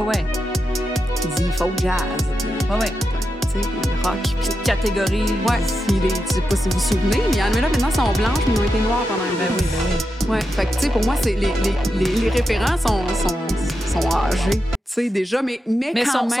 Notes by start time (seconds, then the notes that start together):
Already playing: B3 D#4 F#4 D#5 F#5
0.14 F#4, kick, closed hi-hat
0.25 D#5
0.34 F#4, closed hi-hat
0.46 F#4
0.55 kick, closed hi-hat
0.66 F#4
0.75 F#4, closed hi-hat
0.87 D#5
0.96 F#4, kick, closed hi-hat
1.08 B4
1.16 F#4, closed hi-hat
1.22 closed hi-hat
1.28 F#4
1.37 A3 C#4 C#5, kick, closed hi-hat
1.48 F#4
1.58 F#4, closed hi-hat
1.78 F#4, kick, closed hi-hat
1.89 C#5
1.99 F#4, closed hi-hat
2.10 F#4
2.19 kick, closed hi-hat
2.31 F#4
2.40 F#4, closed hi-hat
2.51 A4
2.60 F#4, kick, closed hi-hat
2.71 F#4
2.81 F#4, closed hi-hat
2.86 closed hi-hat
2.92 F#4
3.01 G3 B3 E4 B4 E5, kick, closed hi-hat, riser
3.13 E4
3.22 E4, closed hi-hat
3.42 E4, kick, closed hi-hat
3.54 B4
3.63 E4, closed hi-hat
3.74 E4
3.83 B4, kick, closed hi-hat
3.95 E4
4.04 E4, closed hi-hat
4.25 E4, kick, closed hi-hat
4.36 B4
4.45 E4, closed hi-hat
4.51 closed hi-hat
4.56 E4
4.66 A3 C4 B4 C5, kick, closed hi-hat
4.77 E4
4.86 E4, closed hi-hat
5.07 E4, kick, closed hi-hat
5.18 B4
5.27 E4, closed hi-hat
5.39 E4
5.48 B4, kick, closed hi-hat
5.59 E4
5.68 E4, closed hi-hat
5.89 E4, kick, closed hi-hat
6.00 B4
6.09 E4, closed hi-hat
6.15 closed hi-hat
6.21 E4
6.30 B3 D#4 F#4 B4 D#5 F#5, kick, closed hi-hat
6.41 D#4
6.50 D#4, kick, closed hi-hat
6.71 B4, kick, closed hi-hat
6.82 D#4
6.92 D#4, kick, closed hi-hat
7.12 B4, kick, closed hi-hat
7.23 D#4
7.33 D#4, kick, closed hi-hat
7.53 B4, kick, closed hi-hat
7.65 D#4
7.74 D#4, kick, closed hi-hat
7.79 closed hi-hat
7.94 A3 C#4 F#4 B4 C#5 F#5, kick, closed hi-hat
8.06 E4, kick
8.15 B4, kick, closed hi-hat
8.26 E4, kick
8.36 B4, kick, closed hi-hat
8.47 E4, kick
8.56 B4, kick, closed hi-hat
8.67 E4, kick
8.76 B4
8.88 E4
8.97 B4
9.08 E4
9.18 B4, high tom
9.29 E4, high tom
9.38 B4
9.49 E4, mid tom
9.59 E1 B3 E4 B4, kick, closed hi-hat, crash, sub drop
9.79 E4 B4 E5
9.91 E4 B4 E5
10.00 closed hi-hat
10.20 G1, closed hi-hat
10.41 snare, closed hi-hat
10.52 closed hi-hat
10.62 B1
10.73 closed hi-hat
10.82 F#1, closed hi-hat
11.03 closed hi-hat
11.23 kick, closed hi-hat
11.44 F#1 E4 B4 E5
11.55 E4 B4 E5
11.64 closed hi-hat
11.85 G1, closed hi-hat
12.05 snare, closed hi-hat
12.17 closed hi-hat
12.26 B1
12.37 kick, closed hi-hat
12.46 B1, closed hi-hat
12.67 kick, closed hi-hat
12.88 E1 A4, kick, closed hi-hat
13.08 E4 B4 E5
13.19 E4 B4 E5
13.29 closed hi-hat
13.49 G1, closed hi-hat
13.70 snare, closed hi-hat
13.81 closed hi-hat
13.90 B1
14.02 closed hi-hat
14.11 F#1, closed hi-hat
14.31 closed hi-hat
14.52 kick, closed hi-hat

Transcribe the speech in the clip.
ouais. Qui dit folk jazz, puis... euh, Ouais, ouais. Tu sais, puis rock, puis... Catégorise. Ouais, puis les, je sais pas si vous vous souvenez, mais il y en a là maintenant sont blanches, mais ils ont été noires pendant un bout. Ben oui, ben oui. Ouais, fait que tu sais, pour moi, c'est les, les, les, les référents sont, sont, sont âgés, tu sais, déjà, mais, mais, Mais quand sont, même...